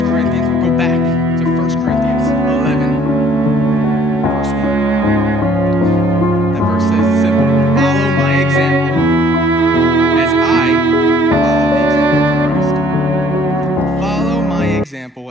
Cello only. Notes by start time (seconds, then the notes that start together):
Already playing: G#3
0.64 E3
1.86 B3
3.05 A3
4.25 G#3
5.42 F3
6.59 A3
7.77 C#4
8.94 E4
11.32 D4
12.53 F#3
13.76 F3